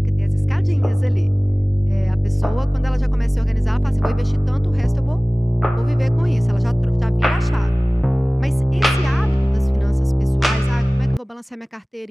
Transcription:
0, 0, Header, 1, 3, 480
1, 0, Start_track
1, 0, Key_signature, -2, "minor"
1, 0, Tempo, 500000
1, 10721, End_track
2, 0, Start_track
2, 0, Title_t, "Analog synth bass"
2, 0, Program_c, 0, 38
2, 0, Note_on_c, 0, 31, 80
2, 4622, Note_off_c, 0, 31, 0
2, 4640, Note_on_c, 0, 34, 82
2, 7694, Note_off_c, 0, 34, 0
2, 7711, Note_on_c, 0, 36, 83
2, 10721, Note_off_c, 0, 36, 0
2, 10721, End_track
3, 0, Start_track
3, 0, Title_t, "Drums"
3, 801, Note_on_c, 9, 39, 87
3, 897, Note_off_c, 9, 39, 0
3, 2337, Note_on_c, 9, 39, 86
3, 2433, Note_off_c, 9, 39, 0
3, 3873, Note_on_c, 9, 39, 82
3, 3969, Note_off_c, 9, 39, 0
3, 5408, Note_on_c, 9, 39, 78
3, 5504, Note_off_c, 9, 39, 0
3, 6944, Note_on_c, 9, 39, 77
3, 7040, Note_off_c, 9, 39, 0
3, 8481, Note_on_c, 9, 39, 82
3, 8577, Note_off_c, 9, 39, 0
3, 10018, Note_on_c, 9, 39, 88
3, 10114, Note_off_c, 9, 39, 0
3, 10721, End_track
0, 0, End_of_file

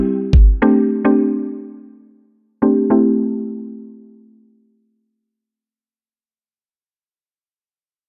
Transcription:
0, 0, Header, 1, 3, 480
1, 0, Start_track
1, 0, Key_signature, 0, "minor"
1, 0, Tempo, 571429
1, 522, Time_signature, 4, 2, 24, 8
1, 6789, End_track
2, 0, Start_track
2, 0, Title_t, "Synth pluck"
2, 0, Program_c, 0, 84
2, 520, Note_on_c, 0, 57, 95
2, 522, Note_on_c, 0, 60, 82
2, 522, Note_on_c, 0, 62, 80
2, 525, Note_on_c, 0, 67, 101
2, 661, Note_off_c, 0, 57, 0
2, 662, Note_off_c, 0, 60, 0
2, 663, Note_off_c, 0, 62, 0
2, 664, Note_off_c, 0, 67, 0
2, 878, Note_on_c, 0, 57, 77
2, 880, Note_on_c, 0, 60, 71
2, 882, Note_on_c, 0, 62, 71
2, 882, Note_on_c, 0, 67, 84
2, 1020, Note_off_c, 0, 57, 0
2, 1021, Note_off_c, 0, 60, 0
2, 1022, Note_off_c, 0, 62, 0
2, 1022, Note_off_c, 0, 67, 0
2, 2200, Note_on_c, 0, 57, 74
2, 2202, Note_on_c, 0, 60, 72
2, 2203, Note_on_c, 0, 62, 71
2, 2205, Note_on_c, 0, 67, 84
2, 2422, Note_off_c, 0, 57, 0
2, 2423, Note_off_c, 0, 60, 0
2, 2423, Note_off_c, 0, 62, 0
2, 2424, Note_off_c, 0, 67, 0
2, 2437, Note_on_c, 0, 57, 85
2, 2439, Note_on_c, 0, 60, 78
2, 2442, Note_on_c, 0, 64, 76
2, 2445, Note_on_c, 0, 67, 88
2, 5462, Note_off_c, 0, 57, 0
2, 5465, Note_off_c, 0, 60, 0
2, 5467, Note_off_c, 0, 64, 0
2, 5470, Note_off_c, 0, 67, 0
2, 6789, End_track
3, 0, Start_track
3, 0, Title_t, "Drums"
3, 279, Note_on_c, 9, 36, 91
3, 363, Note_off_c, 9, 36, 0
3, 6789, End_track
0, 0, End_of_file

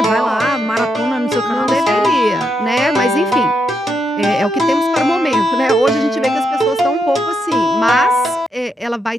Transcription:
0, 0, Header, 1, 2, 480
1, 0, Start_track
1, 0, Tempo, 364742
1, 54, Time_signature, 4, 2, 24, 8
1, 11141, End_track
2, 0, Start_track
2, 0, Title_t, "Cuban tres"
2, 0, Program_c, 0, 25
2, 50, Note_on_c, 0, 57, 84
2, 517, Note_off_c, 0, 57, 0
2, 527, Note_on_c, 0, 62, 74
2, 995, Note_off_c, 0, 62, 0
2, 1012, Note_on_c, 0, 57, 76
2, 1245, Note_off_c, 0, 57, 0
2, 1253, Note_on_c, 0, 62, 69
2, 1718, Note_off_c, 0, 62, 0
2, 1736, Note_on_c, 0, 68, 82
2, 2199, Note_off_c, 0, 68, 0
2, 2213, Note_on_c, 0, 64, 78
2, 2445, Note_off_c, 0, 64, 0
2, 2454, Note_on_c, 0, 56, 82
2, 2686, Note_off_c, 0, 56, 0
2, 2693, Note_on_c, 0, 64, 75
2, 3157, Note_off_c, 0, 64, 0
2, 3170, Note_on_c, 0, 59, 63
2, 3636, Note_off_c, 0, 59, 0
2, 3648, Note_on_c, 0, 62, 77
2, 3882, Note_off_c, 0, 62, 0
2, 3887, Note_on_c, 0, 55, 77
2, 4355, Note_off_c, 0, 55, 0
2, 4368, Note_on_c, 0, 59, 70
2, 4835, Note_off_c, 0, 59, 0
2, 4850, Note_on_c, 0, 67, 67
2, 5083, Note_off_c, 0, 67, 0
2, 5091, Note_on_c, 0, 62, 69
2, 5557, Note_off_c, 0, 62, 0
2, 5569, Note_on_c, 0, 67, 78
2, 6036, Note_off_c, 0, 67, 0
2, 6051, Note_on_c, 0, 64, 79
2, 6517, Note_off_c, 0, 64, 0
2, 6532, Note_on_c, 0, 60, 76
2, 6998, Note_off_c, 0, 60, 0
2, 7013, Note_on_c, 0, 64, 69
2, 7478, Note_off_c, 0, 64, 0
2, 7493, Note_on_c, 0, 69, 78
2, 7725, Note_off_c, 0, 69, 0
2, 7731, Note_on_c, 0, 57, 85
2, 8197, Note_off_c, 0, 57, 0
2, 8212, Note_on_c, 0, 60, 68
2, 8677, Note_off_c, 0, 60, 0
2, 8691, Note_on_c, 0, 69, 64
2, 8924, Note_off_c, 0, 69, 0
2, 8933, Note_on_c, 0, 65, 64
2, 9398, Note_off_c, 0, 65, 0
2, 9415, Note_on_c, 0, 68, 81
2, 9879, Note_off_c, 0, 68, 0
2, 9891, Note_on_c, 0, 64, 74
2, 10357, Note_off_c, 0, 64, 0
2, 10373, Note_on_c, 0, 59, 79
2, 10838, Note_off_c, 0, 59, 0
2, 10851, Note_on_c, 0, 64, 74
2, 11141, Note_off_c, 0, 64, 0
2, 11141, End_track
0, 0, End_of_file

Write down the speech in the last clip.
Vai Poxa, lá, maratona no seu canal. Não deveria, né? Mas enfim é, é, o que temos para o momento, né? Hoje a gente vê que as pessoas estão um pouco assim, mas é, ela vai